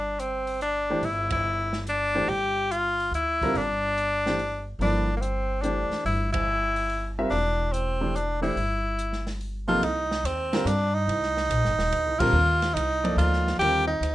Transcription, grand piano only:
0.90 E3 A3 D4 G4 C5
2.14 E3 A3 D4 G4 C5
3.43 D3 G3 C4 F4 A#4
4.26 E3 A3 D4 G4 C5
4.81 F3 A#3 E4 A4 D5
5.63 E3 A3 D4 G4 C5
7.19 G3 C4 F4 A#4 E5
8.01 E3 A3 D4 G4 C5
8.41 E3 A3 D4 G4 C5
9.68 C3 F3 A#3 D#4 A4
10.53 D3 G3 C4 F4 A#4
12.20 D3 G3 C4 F4 A#4
13.04 F3 A#3 D#4 A4 D5
13.61 D3 G3 C4 F4 A#4

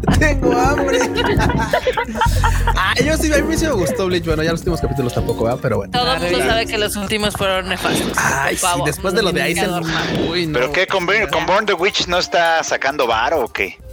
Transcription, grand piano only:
0.42 F#3 C#4 F4 G#4
0.50 A#4
3.35 G#3 D4 F4 A#4
4.67 D5 F5
4.82 F5 G#5
5.03 D5 F5
5.17 F#3 C#4 D#4 A#4
6.28 F#3 C#4 D#4 F4
7.23 F#4 A#4
7.38 A#4 C#5
7.59 D#5
7.74 C#5 F5
7.96 D#5 F#5
8.10 G#3 C#4 F4 A#4
8.84 C5 D#5
9.06 C#5 F5
9.43 A#4 C#5
9.93 G3 C#4 D#4 A#4
10.31 D#5
10.53 C#5 F5
10.69 D#5
10.89 D#5

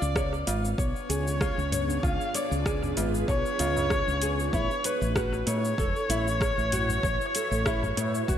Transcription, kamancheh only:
Already playing: D5
0.80 C#5
2.03 F5
2.35 D5
3.29 C#5
4.54 C#5
4.85 B4
5.47 C#5

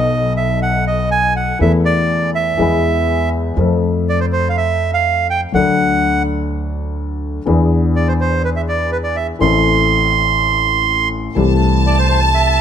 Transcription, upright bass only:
Already playing: B1
1.60 E2
2.59 E2
3.57 F2
5.54 D2
7.47 E2
9.40 A1
11.36 C2

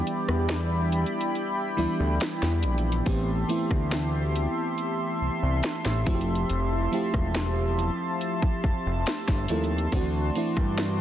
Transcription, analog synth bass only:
0.29 E2
1.78 D2
2.00 D2
2.42 E2
2.64 A#1
3.07 A1
3.71 D2
5.22 C2
5.43 C2
5.86 A1
6.07 F1
6.50 F1
7.14 E1
8.64 F1
8.86 F1
9.28 G1
9.50 D#2
9.93 D2
10.57 G2

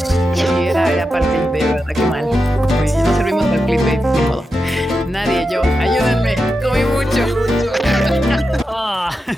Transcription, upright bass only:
0.10 F2
1.21 D2
2.31 G1
3.41 C2
4.52 F1
5.62 D2
5.99 A#1
6.36 A1
6.73 G1
7.84 C2

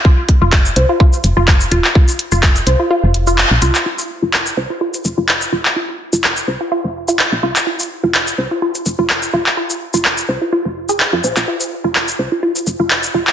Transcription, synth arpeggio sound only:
0.05 F4
0.42 F4
0.76 C5
0.89 F4
1.00 F4
1.37 F4
1.72 F4
1.95 F4
2.32 F4
2.67 C5
2.80 F4
2.91 F4
3.27 F4
3.62 F4
3.86 F4
4.22 F4
4.57 C5
4.70 F4
4.81 F4
5.18 F4
5.52 F4
5.76 F4
6.13 F4
6.48 C5
6.61 F4
6.72 F4
7.08 F4
7.43 F4
7.67 F4
8.04 F4
8.38 C5
8.51 F4
8.62 F4
8.99 F4
9.33 F4
9.57 F4
9.94 F4
10.29 C5
10.42 F4
10.53 F4
10.89 G#4
11.13 F4
11.24 C5
11.37 F4
11.48 F4
11.84 F4
12.19 C5
12.32 F4
12.43 F4
12.80 F4
13.14 F4

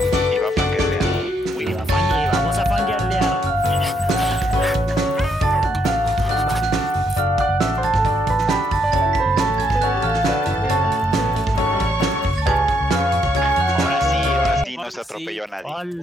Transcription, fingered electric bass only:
0.02 F#1
0.13 F#1
0.57 F#1
0.79 F#1
1.01 F#1
1.89 F#1
2.23 F#1
2.34 A1
2.66 G#1
2.90 muted fingered electric bass stroke
2.99 A1
3.44 F#1
3.53 G1
3.64 F#1
3.99 F#1
4.10 A1
4.42 G#1
4.75 A1
5.19 F#1
5.31 G1
5.41 F#1
5.74 F#1
5.85 A1
6.18 G#1
6.50 A1
6.95 F#1
7.06 G1
7.16 F#1
7.48 F#1
7.61 A1
7.94 G#1
8.27 A1
8.72 F#1
8.82 G1
8.93 F#1
9.26 F#1
9.36 A1
9.70 G#1
10.03 A1
10.46 F#1
10.57 G1
10.70 F#1
11.02 F#1
11.14 A1
11.47 G#1
11.80 A1
12.25 F#1
12.36 D2
12.47 C#2
12.80 C#2
12.91 F2
13.23 C#2
13.57 F2
14.01 C#2
14.11 D2
14.24 C#2
14.56 C#2

